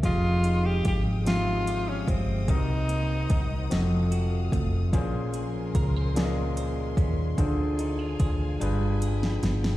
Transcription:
0.00 0.11 C3 medium
0.00 0.94 F3 medium
0.00 2.48 F3 medium
0.00 0.11 A#3 soft
0.00 0.95 C4 medium
0.00 0.12 C#4 medium
0.00 0.95 G4 medium
0.00 kick medium
0.00 closed hi-hat medium
0.04 0.81 F1 loud
0.04 0.68 F4 loud
0.04 0.95 G#4 medium
0.04 0.96 D#5 medium
0.04 2.46 F5 medium
0.04 2.46 G5 medium
0.04 4.90 D#6 medium
0.44 1.26 D#4 medium
0.44 closed hi-hat medium
0.66 0.86 G4 loud
0.85 2.04 G#1 medium
0.85 1.67 G4 medium
0.85 1.03 G4 medium
0.85 kick medium
0.85 closed hi-hat medium
1.25 2.17 F3 medium
1.25 2.18 G#3 medium
1.25 2.17 C4 medium
1.25 3.29 D#4 medium
1.25 1.91 F4 loud
1.25 2.17 G4 medium
1.25 1.33 E5 medium
1.25 snare loud
1.25 closed hi-hat medium
1.34 2.21 F5 medium
1.67 2.57 G4 medium
1.67 closed hi-hat medium
1.89 2.11 C#4 medium
2.07 2.45 G1 medium
2.07 2.56 G#3 medium
2.07 2.51 C4 medium
2.07 kick medium
2.07 closed hi-hat soft
2.47 3.26 C2 loud
2.47 3.39 C3 medium
2.47 3.70 C3 medium
2.47 3.39 C4 medium
2.47 3.71 D#4 medium
2.47 3.40 F#4 medium
2.47 3.40 A#4 medium
2.47 3.69 C5 medium
2.47 3.41 D#5 loud
2.47 4.90 F#5 medium
2.47 3.69 A#5 medium
2.47 kick medium
2.47 closed hi-hat medium
2.89 3.79 A#3 medium
2.89 closed hi-hat medium
3.30 3.67 C2 medium
3.30 3.79 D#4 medium
3.30 kick medium
3.30 closed hi-hat medium
3.70 4.49 F1 medium
3.70 4.62 F3 medium
3.70 7.21 F3 medium
3.70 4.62 C4 medium
3.70 4.62 F#4 medium
3.70 4.93 A4 medium
3.70 4.63 A4 medium
3.70 4.63 D#5 medium
3.70 4.92 F5 medium
3.70 snare loud
3.70 closed hi-hat medium
4.11 5.01 F#4 medium
4.11 closed hi-hat medium
4.52 4.89 F1 medium
4.52 4.93 A3 medium
4.52 kick medium
4.52 closed hi-hat soft
4.92 5.71 A#1 loud
4.92 5.84 A#2 loud
4.92 5.84 A#3 medium
4.92 7.38 A#3 medium
4.92 5.85 C#4 loud
4.92 7.36 C#4 medium
4.92 5.85 G#4 loud
4.92 7.36 A#4 medium
4.92 5.85 C5 loud
4.92 7.36 G#5 medium
4.92 8.57 C6 medium
4.92 kick medium
4.92 closed hi-hat medium
5.34 6.16 G#4 medium
5.34 closed hi-hat medium
5.75 6.94 C#2 medium
5.75 5.96 A#4 medium
5.75 kick medium
5.75 closed hi-hat medium
5.96 6.56 C5 medium
6.15 7.06 A#2 medium
6.15 7.07 A#3 medium
6.15 7.07 C#4 medium
6.15 7.78 G#4 medium
6.15 7.07 G#4 medium
6.15 6.23 D5 medium
6.15 snare loud
6.15 closed hi-hat medium
6.25 7.11 D#5 medium
6.57 7.47 C5 medium
6.57 closed hi-hat medium
6.97 7.34 D#2 medium
6.97 7.46 C#4 medium
6.97 kick medium
6.97 closed hi-hat soft
7.38 8.16 D2 medium
7.38 8.29 D3 medium
7.38 8.69 D3 medium
7.38 8.29 D4 loud
7.38 8.30 F4 medium
7.38 8.30 G#4 medium
7.38 8.30 C5 loud
7.38 8.60 D5 medium
7.38 9.76 F5 medium
7.38 9.76 G#5 medium
7.38 kick medium
7.38 closed hi-hat medium
7.78 7.99 D#4 medium
7.78 closed hi-hat medium
7.99 8.68 F4 medium
8.20 8.57 D2 medium
8.20 8.69 G#4 medium
8.20 kick medium
8.20 closed hi-hat medium
8.60 9.38 G1 loud
8.60 9.51 G3 medium
8.60 9.76 G3 medium
8.60 9.52 D4 medium
8.60 9.52 F4 medium
8.60 9.52 G#4 medium
8.60 9.53 B4 medium
8.60 9.76 G5 medium
8.60 9.76 B5 medium
8.60 closed hi-hat medium
9.02 9.76 G#4 medium
9.02 closed hi-hat medium
9.23 snare medium
9.43 9.76 G1 medium
9.43 9.76 B3 medium
9.43 snare medium
9.43 closed hi-hat soft
9.64 snare loud

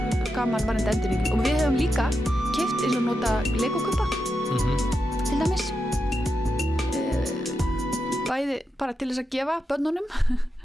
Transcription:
0.00 7.60 D3 medium
0.00 7.60 A3 medium
0.00 0.11 B3 medium
0.00 8.31 F#4 medium
0.00 8.31 B4 medium
0.00 0.28 F#5 loud
0.12 0.25 F#4 medium
0.12 kick loud
0.12 open hi-hat soft
0.12 cabasa soft
0.26 0.43 F#3 medium
0.26 0.35 E5 medium
0.26 snare medium
0.26 open hi-hat medium
0.26 cabasa soft
0.34 0.45 F#5 medium
0.43 0.58 B3 medium
0.43 0.95 E5 loud
0.59 0.74 F#1 medium
0.59 0.77 D4 medium
0.59 kick medium
0.59 open hi-hat soft
0.59 cabasa medium
0.79 0.89 A1 medium
0.79 0.91 B3 loud
0.79 open hi-hat soft
0.79 cabasa soft
0.92 1.11 F#4 medium
0.92 1.93 F#5 loud
0.92 kick medium
0.92 open hi-hat medium
0.92 cabasa soft
1.12 1.23 A1 loud
1.12 1.24 D4 medium
1.12 cabasa soft
1.25 1.41 B1 loud
1.25 1.44 A4 medium
1.25 open hi-hat soft
1.25 cabasa medium
1.25 claves medium
1.45 1.70 B1 medium
1.45 1.58 B4 medium
1.45 snare medium
1.45 open hi-hat soft
1.45 cabasa soft
1.59 1.77 F#3 medium
1.59 open hi-hat medium
1.59 cabasa soft
1.79 2.21 B1 loud
1.79 1.91 D4 medium
1.79 cabasa soft
1.92 2.10 D4 medium
1.92 cabasa medium
2.12 2.24 B3 loud
2.12 open hi-hat soft
2.12 cabasa soft
2.26 2.41 B1 medium
2.26 2.44 B3 medium
2.26 3.22 D6 loud
2.26 kick loud
2.26 open hi-hat medium
2.26 cabasa soft
2.45 2.53 B3 medium
2.45 cabasa soft
2.59 2.77 B3 medium
2.59 cabasa medium
2.78 2.91 F#4 medium
2.78 open hi-hat soft
2.78 cabasa soft
2.92 3.10 F#3 medium
2.92 snare medium
2.92 open hi-hat medium
2.92 cabasa soft
3.12 3.24 B3 medium
3.26 3.41 F#1 medium
3.26 3.43 D4 medium
3.26 open hi-hat soft
3.26 cabasa medium
3.45 3.56 A1 medium
3.45 3.58 B3 loud
3.45 open hi-hat soft
3.45 cabasa soft
3.45 claves medium
3.59 3.78 F#4 medium
3.59 4.60 C#6 loud
3.59 open hi-hat medium
3.59 cabasa soft
3.78 3.91 D4 medium
3.78 cabasa soft
3.92 4.08 B1 loud
3.92 4.11 A4 medium
3.92 kick loud
3.92 open hi-hat soft
3.92 cabasa medium
4.12 4.24 B4 medium
4.12 snare medium
4.12 open hi-hat soft
4.12 cabasa soft
4.26 4.43 F#3 medium
4.26 open hi-hat medium
4.26 cabasa medium
4.45 4.58 D4 medium
4.45 cabasa soft
4.59 5.38 F#1 medium
4.59 4.77 D4 medium
4.59 4.94 B5 loud
4.59 cabasa medium
4.79 4.91 B3 medium
4.79 open hi-hat soft
4.79 cabasa soft
4.92 5.11 B3 medium
4.92 5.61 A5 loud
4.92 kick loud
4.92 open hi-hat medium
4.92 cabasa soft
5.12 5.20 B3 medium
5.12 cabasa soft
5.26 5.44 B3 medium
5.26 cabasa medium
5.45 5.58 F#4 medium
5.45 kick loud
5.45 open hi-hat soft
5.45 cabasa soft
5.59 5.77 F#3 medium
5.59 6.28 G#5 medium
5.59 snare medium
5.59 open hi-hat medium
5.59 cabasa soft
5.79 5.91 B3 medium
5.93 6.08 F#1 medium
5.93 6.10 D4 medium
5.93 kick medium
5.93 open hi-hat soft
5.93 cabasa medium
6.12 6.23 A1 medium
6.12 6.25 B3 loud
6.12 open hi-hat soft
6.12 cabasa soft
6.12 claves medium
6.26 6.45 F#4 medium
6.26 7.26 A5 medium
6.26 kick loud
6.26 open hi-hat medium
6.26 cabasa soft
6.45 6.56 A1 loud
6.45 6.58 D4 medium
6.45 cabasa soft
6.59 6.80 D2 medium
6.59 6.77 E4 loud
6.59 open hi-hat soft
6.59 cabasa medium
6.59 claves medium
6.79 6.89 B1 loud
6.79 6.87 C#4 medium
6.79 snare medium
6.79 open hi-hat soft
6.79 cabasa soft
6.93 7.11 B3 medium
6.93 open hi-hat medium
6.93 cabasa soft
7.12 7.23 B1 loud
7.12 7.25 B3 medium
7.12 cabasa soft
7.26 7.44 F#3 medium
7.26 cabasa medium
7.46 7.58 D4 medium
7.46 open hi-hat soft
7.46 cabasa soft
7.59 7.74 E1 loud
7.59 8.31 C#3 loud
7.59 8.31 E3 medium
7.59 7.78 B3 medium
7.59 8.31 E4 medium
7.59 8.31 B5 loud
7.59 kick loud
7.59 open hi-hat medium
7.59 cabasa soft
7.79 8.31 G#3 medium
7.79 7.87 B3 medium
7.79 cabasa soft
7.88 8.31 E4 medium
7.93 8.11 B3 medium
7.93 muted conga medium
7.93 cabasa medium
8.12 8.25 F#4 medium
8.12 open hi-hat soft
8.12 muted conga soft
8.12 cabasa soft
8.26 8.31 F#3 medium
8.26 snare medium
8.26 open hi-hat medium
8.26 cabasa soft

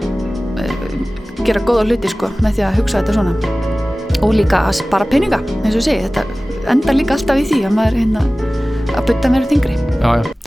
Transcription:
0.00 1.19 E1 loud
0.00 1.34 F#3 medium
0.00 1.34 G#3 soft
0.00 0.32 B3 medium
0.00 1.34 D#4 medium
0.00 0.31 G#4 medium
0.00 closed hi-hat medium
0.00 shaker medium
0.19 shaker soft
0.35 shaker soft
0.68 cross-stick loud
0.68 closed hi-hat medium
0.68 shaker medium
0.89 shaker soft
1.05 shaker soft
1.25 shaker soft
1.37 1.66 F1 loud
1.37 2.36 G3 medium
1.37 2.37 A3 soft
1.37 2.37 E4 medium
1.37 closed hi-hat medium
1.37 shaker medium
1.58 shaker soft
1.72 2.00 E1 medium
1.72 shaker soft
2.05 cross-stick loud
2.05 closed hi-hat medium
2.05 shaker medium
2.25 shaker soft
2.39 2.68 G1 medium
2.39 kick medium
2.39 shaker soft
2.74 3.91 A1 medium
2.74 2.93 B3 medium
2.74 2.94 C#4 medium
2.74 2.94 G#4 medium
2.74 kick loud
2.74 closed hi-hat medium
2.74 shaker medium
2.92 3.40 C#4 medium
2.92 3.44 A4 medium
2.92 shaker soft
3.08 shaker soft
3.41 3.61 E4 medium
3.41 3.60 C#5 loud
3.41 cross-stick loud
3.41 closed hi-hat medium
3.41 shaker medium
3.62 4.08 E4 medium
3.62 4.12 C#5 loud
3.62 shaker soft
3.78 shaker soft
3.98 shaker soft
4.09 4.38 B1 medium
4.09 5.43 D#3 medium
4.09 5.44 A#3 medium
4.09 4.46 C#4 medium
4.09 4.37 D#4 medium
4.09 4.39 B4 medium
4.09 kick medium
4.09 closed hi-hat medium
4.09 shaker medium
4.31 shaker soft
4.38 4.44 A4 medium
4.43 4.72 A#1 loud
4.43 5.10 C#4 medium
4.43 5.09 A#4 medium
4.43 kick medium
4.43 shaker soft
4.78 cross-stick loud
4.78 closed hi-hat medium
4.78 shaker medium
4.98 shaker soft
5.13 5.41 C#1 loud
5.13 5.78 B3 medium
5.13 5.77 G#4 medium
5.13 shaker soft
5.47 6.64 E1 loud
5.47 6.80 F#3 medium
5.47 6.80 G#3 soft
5.47 6.80 D#4 medium
5.47 closed hi-hat medium
5.47 shaker medium
5.65 shaker soft
5.80 shaker soft
5.99 shaker soft
6.14 cross-stick loud
6.14 closed hi-hat medium
6.14 shaker medium
6.35 shaker soft
6.49 6.67 A#4 medium
6.49 shaker soft
6.67 6.82 G#4 medium
6.82 7.12 F1 medium
6.82 7.82 G3 medium
6.82 7.82 A3 soft
6.82 7.01 E4 medium
6.82 7.83 E5 medium
6.82 closed hi-hat medium
6.82 shaker medium
7.02 8.00 F4 medium
7.02 shaker soft
7.18 7.46 E1 medium
7.18 shaker soft
7.37 shaker soft
7.51 cross-stick loud
7.51 closed hi-hat medium
7.51 shaker medium
7.70 shaker soft
7.85 8.13 G1 medium
7.85 kick medium
7.85 shaker soft
8.20 9.37 A1 loud
8.20 8.27 B3 medium
8.20 8.39 C#4 medium
8.20 9.52 G#4 medium
8.20 kick loud
8.20 closed hi-hat medium
8.20 shaker medium
8.38 8.86 C#4 medium
8.38 8.89 A4 medium
8.38 shaker soft
8.53 shaker soft
8.87 9.06 C#5 medium
8.87 cross-stick loud
8.87 closed hi-hat medium
8.87 shaker medium
8.91 9.07 E4 medium
9.07 9.54 E4 medium
9.07 9.58 C#5 loud
9.07 shaker soft
9.23 shaker soft
9.43 shaker soft
9.55 9.84 B1 medium
9.55 10.03 A#2 soft
9.55 10.03 D#3 medium
9.55 9.91 C#4 medium
9.55 9.89 D#4 medium
9.55 9.91 B4 medium
9.55 kick medium
9.55 closed hi-hat medium
9.55 shaker medium
9.76 shaker soft
9.89 10.17 A#1 medium
9.89 10.33 C#4 medium
9.89 10.33 A#4 medium
9.89 kick medium
9.89 shaker soft
10.24 cross-stick loud
10.24 closed hi-hat medium
10.24 shaker medium

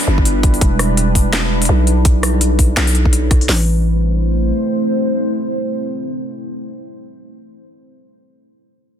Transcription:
0.00 3.45 G3 medium
0.00 3.45 D4 medium
0.00 3.45 E4 medium
0.00 3.45 B4 medium
0.08 0.60 G1 loud
0.18 kick medium
0.25 closed hi-hat medium
0.43 kick loud
0.43 closed hi-hat soft
0.54 open hi-hat soft
0.61 1.68 E1 loud
0.61 kick loud
0.61 closed hi-hat medium
0.79 cross-stick medium
0.79 open hi-hat medium
0.97 closed hi-hat medium
1.15 kick medium
1.15 open hi-hat medium
1.33 snare loud
1.33 closed hi-hat medium
1.62 closed hi-hat medium
1.62 open hi-hat medium
1.69 2.76 B1 loud
1.87 closed hi-hat soft
2.05 kick loud
2.05 closed hi-hat medium
2.23 cross-stick medium
2.23 open hi-hat medium
2.41 closed hi-hat medium
2.59 kick medium
2.59 open hi-hat medium
2.77 3.48 B1 loud
2.77 snare loud
2.77 closed hi-hat medium
2.87 open hi-hat medium
2.95 closed hi-hat soft
3.05 kick medium
3.13 closed hi-hat medium
3.31 kick loud
3.31 cross-stick soft
3.31 closed hi-hat soft
3.41 open hi-hat soft
3.49 4.53 A1 loud
3.49 7.12 A3 medium
3.49 7.12 C4 medium
3.49 7.12 E4 medium
3.49 7.12 C5 medium
3.49 snare loud
3.49 open hi-hat medium

